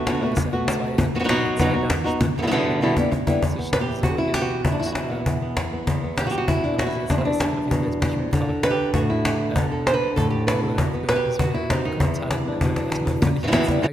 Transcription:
0.07 D3 A3 B3 F#4, cajon slap
0.22 A3 B3 F#4
0.36 muted nylon-string guitar stroke, cajon bass
0.53 A3 B3 F#4, cajon slap
0.68 cajon slap
0.98 muted nylon-string guitar stroke, cajon bass
1.14 F#3 B3 D#4 F#4, cajon slap
1.19 F#3 B3 D#4 F#4
1.24 F#3 B3 D#4 F#4
1.29 B2 F#3 B3 D#4 F#4, cajon slap
1.59 B2 F#3 B3 D#4 F#4, cajon bass
1.74 B3 D#4 F#4
1.89 muted nylon-string guitar stroke, cajon bass, cajon slap
2.04 B3 D#4 F#4
2.21 muted nylon-string guitar stroke, cajon bass
2.36 B2 D3 G3 B3 E4, cajon slap
2.42 B2 D3 G3 B3 E4
2.47 B2 D3 G3 B3 E4
2.51 E2 B2 D3 G3 B3 E4, cajon slap
2.81 E2 B2 D3 G3 B3 E4
2.97 D3 G3 B3 E4, cajon bass
3.11 muted nylon-string guitar stroke, cajon bass
3.27 D3 G3 B3 E4, cajon bass
3.42 E2, cajon bass
3.59 B3
3.73 B4, cajon slap
3.81 G4
3.89 E4
4.03 E2 F#4, cajon bass
4.18 E4
4.34 G4, cajon slap
4.42 F#4
4.50 cajon slap
4.65 E2 E4, cajon bass
4.72 D4
4.80 E4, cajon slap
4.86 F#4
4.92 E4, cajon slap
5.11 B3
5.26 E2, cajon bass
5.41 B3, cajon slap
5.57 cajon bass, cajon slap
5.73 B3
5.87 E2, cajon bass
6.04 B3
6.18 G4, cajon slap
6.27 F#4
6.31 G4
6.38 F#4
6.48 E2 E4, cajon bass
6.64 D4
6.78 F#4, cajon slap
6.87 E4
6.95 B3
7.10 E2 D4, cajon bass
7.18 C4
7.25 D4, cajon slap
7.40 G3, cajon slap
7.71 B2, cajon bass
7.87 cajon slap
8.02 B2, cajon bass, cajon slap
8.18 C3, cajon slap
8.33 D3, cajon bass
8.49 A4
8.63 B4, cajon slap
8.71 G4
8.94 A2 F#4, cajon bass
9.10 E4
9.25 G4, cajon slap
9.56 D3, cajon bass
9.71 A4, cajon slap
9.87 C5, cajon slap
9.94 B4
10.16 A2 A4, cajon bass
10.30 G4, cajon slap
10.47 B4, cajon slap
10.64 A4, cajon slap
10.78 B2, cajon bass
10.94 B3, cajon slap
11.09 B4, cajon slap
11.16 G4
11.39 B2 F#4, cajon bass
11.54 E4
11.70 C3 D#4, cajon bass, cajon slap
11.85 D#3 D#4, cajon slap
12.00 E2 E4, cajon bass
12.16 G3, cajon slap
12.31 cajon slap
12.48 D4
12.61 B2, cajon bass
12.76 D4, cajon slap
12.92 cajon slap
13.07 cajon bass
13.22 muted nylon-string guitar stroke, cajon bass
13.38 cajon slap
13.43 B2 E3 G3 B3 E4
13.47 B2 E3 G3 B3 E4
13.52 E2 B2 E3 G3 B3 E4, cajon slap
13.67 E3 G3 B3 E4, cajon bass
13.82 E2 B2 E3 G3 B3 E4

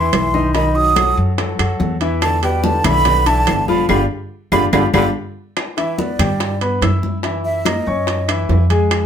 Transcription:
Already playing: E3 E4 E5 C6
0.13 B1, high bongo, low bongo, high conga, high timbale, low timbale, claves
0.34 D#3 D#4 D#5, high bongo, high conga
0.54 D#3 D#4 D#5 B5, high bongo, high conga, high timbale
0.75 F#3 D#6, high bongo, high conga
0.96 F#3 F#4 A4, high bongo, high conga, high timbale, claves
1.17 F#2, high conga
1.38 F#3 F#4 A4, high bongo, high conga, high timbale
1.59 F#2 F#3 F#4 A4, high bongo, high conga, high timbale, claves
1.80 E2, high bongo, low bongo, high conga
2.01 E3 E4 E5, high bongo, high timbale
2.22 D3 A5, high bongo, high conga, high timbale, claves
2.42 B2 G3 G4 B4 G5, high bongo, high conga, high timbale
2.64 D3 A5, high bongo, high conga
2.84 B1 D3 E3 E4 E5 B5, high conga, low conga, high timbale, claves
3.05 G3 G4 B4, high bongo, high conga, low conga, high timbale
3.26 D3 E3 E4 E5 A5, high bongo, high conga, high timbale
3.47 G1, high bongo, low bongo, high conga, high timbale, low timbale, claves
3.68 D3 F3 F4 F5 B5, high bongo, high conga
3.89 G1 D3 D4 F4 G4 B5, low bongo, high conga, high timbale, claves
4.52 G1 D3 D4 F4 G4 B5, low bongo, high conga, high timbale, claves
4.73 G1 D3 D4 F4 G4 B5, low bongo, high conga, high timbale, claves
4.94 G1 D3 D4 F4 G4 B5, low bongo, high conga, high timbale, claves
5.57 high bongo, high conga, high timbale, claves
5.77 E3 E4 E5, high bongo, high conga, high timbale
5.98 B3 B4 D5 B5, high bongo, high conga
6.19 G2 G3 G4 G5, high conga, low conga, high timbale, claves
6.40 high bongo, high conga, high timbale
6.61 B3 B4 B5, high bongo, high conga, high timbale
6.82 F#2 E4 E5 E6, high bongo, low bongo, high conga, high timbale, low timbale, claves
7.03 high bongo, high conga
7.23 E3 E4 E5, high bongo, high conga, high timbale
7.45 E5, high bongo, high conga
7.65 A#3 A#4 D#5 A#5, high bongo, high conga, high timbale, claves
7.87 F#2 C#4 C#5 C#6, high conga
8.07 high bongo, high conga, high timbale
8.28 E3 E4 E5, high bongo, high conga, high timbale, claves
8.49 F2, high bongo, low bongo, high conga, low timbale
8.70 G#3 G#4 G#5, high bongo, high conga, high timbale
8.91 high bongo, high conga, high timbale, claves

